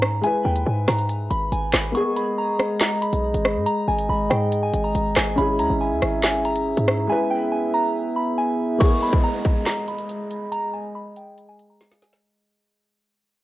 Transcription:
Already playing: G#2 C#4 E4 G#4 A#5
0.02 cross-stick
0.21 G#3 E4 G#5, closed hi-hat
0.26 B4
0.45 D#2 G5
0.56 closed hi-hat
0.66 G#2 G#5
0.88 G#2 A#5, cross-stick, snare, closed hi-hat
0.99 closed hi-hat
1.09 closed hi-hat
1.30 G#1 B5, closed hi-hat
1.52 G#1 G#5, closed hi-hat
1.74 G#1, cross-stick, snare, clap
1.92 G#3 A#3 B3 G#4 D#5 C#6, closed hi-hat
1.97 G#4
2.16 B5, closed hi-hat
2.38 A#5
2.59 cross-stick, closed hi-hat
2.81 A#5, snare, clap, closed hi-hat
3.02 B5, closed hi-hat
3.13 B1, closed hi-hat
3.34 G#1, closed hi-hat
3.45 cross-stick
3.56 G#2
3.66 A#5, closed hi-hat
3.88 G#1 G#5
3.99 closed hi-hat
4.09 G#1 B5
4.30 G#2 G5, cross-stick, closed hi-hat
4.52 closed hi-hat
4.63 G#5
4.74 G#1, closed hi-hat
4.84 A#5
4.95 G#1, closed hi-hat
5.16 G#1 G#5, cross-stick, snare, clap
5.36 G#1 C#4 E4 E5 B5, closed hi-hat
5.41 G#4
5.59 D#2 A#5, closed hi-hat
5.70 G#1
5.81 G#5
5.91 D#2
6.02 G#1, cross-stick, closed hi-hat
6.24 G#5, snare, clap, closed hi-hat
6.45 A#5, closed hi-hat
6.56 closed hi-hat
6.77 G#2, closed hi-hat
6.88 cross-stick
7.07 G#3 B3 E4 G#4 G#5
7.12 B4
7.30 G5
7.52 G#5
7.74 A#5
8.16 B5
8.38 G#5
8.78 G#3 A#3 B3 G#4 D#5 C#6, kick, closed hi-hat, crash, downlifter
8.83 G#4
9.03 B5
9.13 kick
9.24 A#5
9.45 kick, closed hi-hat
9.66 A#5, snare, clap, closed hi-hat
9.88 B5, closed hi-hat
9.99 closed hi-hat
10.09 closed hi-hat
10.31 closed hi-hat
10.52 A#5, closed hi-hat
10.73 G#5
10.95 B5
11.16 G5, closed hi-hat
11.38 closed hi-hat
11.49 G#5
11.59 closed hi-hat
11.70 A#5
11.81 snare, closed hi-hat
11.92 snare
12.02 G#5, snare, closed hi-hat
12.13 snare

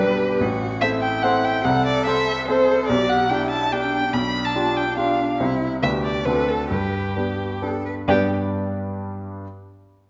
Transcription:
Already playing: B1
0.00 G3 D4 G4 B4
0.41 A1 F#4
0.81 C4 E4 A4 C5 E5
1.02 G5
1.23 C4 A4 C5 F#5
1.45 G5
1.65 C2 A4 F#5
1.86 D5
2.06 C4 A4 C5 E5
2.48 C4 A4 C5
2.88 B1 G4 D5
3.09 F#5
3.30 D4 E4 G4 G5
3.51 A5
3.72 D4 G4 G5
4.13 B1 D4 B5
4.45 A5
4.55 D4 F4 G4
4.77 G5
4.97 D4 F4 G4 F5
5.40 C2 C4 E4 G4
5.82 D2 B3 D4 G4 E5
6.04 D5
6.25 D2 C4 D4 F#4 A4 B4
6.49 A4
6.71 G2 G4 B4
7.17 B3 D4 G4
7.62 B3 D4 G4 A4
7.86 B4
8.08 G2 G3 B3 D4 G4 D5

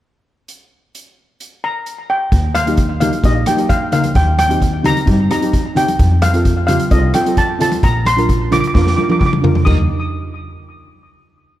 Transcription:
0.48 closed hi-hat
0.95 closed hi-hat
1.40 closed hi-hat
1.64 A#5
1.86 closed hi-hat
2.10 G5
2.32 D#2, kick, closed hi-hat
2.55 F5, cross-stick, closed hi-hat, high conga
2.66 A#3 D#4 G4, closed hi-hat
2.77 kick, closed hi-hat
3.00 A#3 D#4 G4 F5, closed hi-hat, high conga, low conga
3.13 closed hi-hat
3.23 A#1 A#3 D#4 G4 D#5, kick, closed hi-hat
3.46 A#3 D#4 G4 G5, cross-stick, closed hi-hat, high conga
3.57 A#3 D#4 G4, closed hi-hat
3.69 F5, kick, closed hi-hat
3.92 A#3 D#4 A#4 F5, closed hi-hat, low conga
4.04 closed hi-hat, high conga
4.15 D#2 G5, kick, closed hi-hat
4.38 G5, cross-stick, closed hi-hat, high conga
4.49 C4 D#4 G4, closed hi-hat
4.62 kick, closed hi-hat
4.83 C4 D#4 G4 A#5, closed hi-hat, high conga, low conga
4.97 closed hi-hat
5.06 G2 C4 D#4 G4, kick, closed hi-hat
5.30 C4 D#4 G4 A#5, cross-stick, closed hi-hat, high conga
5.41 C4 D#4 G4, closed hi-hat
5.53 kick, closed hi-hat
5.75 C4 D#4 G4 G5, closed hi-hat, low conga
5.88 closed hi-hat, high conga
5.99 F2, kick, closed hi-hat
6.22 F5, cross-stick, closed hi-hat, high conga
6.34 C4 F4 A4, closed hi-hat
6.45 kick, closed hi-hat
6.67 C4 F4 G4 F5, closed hi-hat, high conga, low conga
6.79 closed hi-hat
6.91 C2 C4 F4 A4 D#5, kick, closed hi-hat
7.14 C4 F4 A4 G5, cross-stick, closed hi-hat, high conga
7.26 C4 F4 A4, closed hi-hat
7.37 A5, kick, closed hi-hat
7.59 C4 F4 A4 A5, closed hi-hat, low conga
7.72 closed hi-hat, high conga
7.83 A#1 A#5, kick, closed hi-hat
8.05 C6, cross-stick, closed hi-hat, high conga
8.17 D4 F4 A#4, closed hi-hat
8.29 kick, closed hi-hat
8.51 D4 F4 A#4 D6, cross-stick, closed hi-hat, high conga, low conga
8.61 D6, closed hi-hat
8.68 D6
8.74 F2 D4 F4 A#4 D6, kick, snare
8.82 D6
8.87 D6, snare
8.96 D4 F4 A#4 D6, high conga
9.04 D6
9.09 D4 F4 A#4 D6, high tom
9.20 D6, kick, mid tom
9.26 D6
9.33 high conga
9.42 D4 F4 A#4, floor tom, low conga
9.55 floor tom, high conga
9.65 D#2 D#4 G4 A#4 D#6, kick, crash, high conga

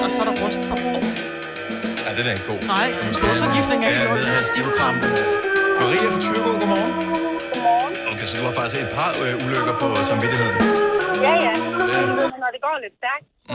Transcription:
Already playing: C#3 B3
0.22 ride
0.35 F#2, kick, hi-hat pedal, ride
0.62 ride
0.76 F2, kick, ride
1.02 snare, ride
1.16 D#2, kick, hi-hat pedal, ride
1.42 ride
1.56 G#1, kick, ride
1.69 snare
1.83 snare, ride
1.96 B1, kick, hi-hat pedal, ride
2.22 ride
2.36 C#2, kick, ride
2.61 snare, ride
2.76 F2, kick, hi-hat pedal, ride
3.02 kick, ride
3.15 F#2 D#4, kick, ride
3.21 E4
3.42 ride
3.46 C#4
3.56 D#2, kick, hi-hat pedal, ride
3.82 C#5, ride
3.96 E2, kick, ride
4.00 C#5
4.15 A4
4.22 kick, crash
4.26 A#4
4.35 C#2, hi-hat pedal
4.63 G#4, ride
4.76 F#2 A#4, kick, ride
5.03 G#4, snare, ride
5.16 E2, kick, hi-hat pedal, ride
5.43 G4, ride
5.56 C#2, kick, ride
5.81 F#4, ride
5.96 G#2, kick, hi-hat pedal, ride
6.21 E4, ride
6.35 G2, kick, ride
6.61 ride
6.75 F#2, kick, hi-hat pedal, ride
7.01 ride
7.14 E2, kick, ride
7.40 ride
7.54 D#2, kick, hi-hat pedal, ride
7.80 ride
7.94 C#2, kick, ride
8.20 ride
8.35 A#1, kick, hi-hat pedal, ride
8.61 kick, ride
8.74 B1, kick, ride
9.00 ride
9.14 C#2, kick, hi-hat pedal, ride
9.40 ride
9.54 D#2 D#4, kick, ride
9.80 C#4, ride
9.95 B1 C#4, kick, hi-hat pedal, ride
10.20 A#4, ride
10.34 C#2 A#4, kick, ride
10.60 G#4, snare, ride
10.74 D#2, hi-hat pedal
10.99 F#4, ride
11.14 G#2, kick, ride
11.39 G#2 E4, ride
11.54 A#2, kick, hi-hat pedal, ride
11.73 F4
11.79 F#4, ride
11.93 C3, kick, ride
12.20 E4, ride

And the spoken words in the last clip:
og så er der rust på. Oh, Ja, den er ikke god. Nej, en måske blodforgiftning er helt lort, ned den at have hedder stivkrampe. Ja. Maria fra Tyrgod, godmorgen. Godmorgen. Okay, så du har faktisk et par øh, ulykker på samvittigheden. Ja, ja. Ja. Det, du ved, når det går lidt stærkt, så...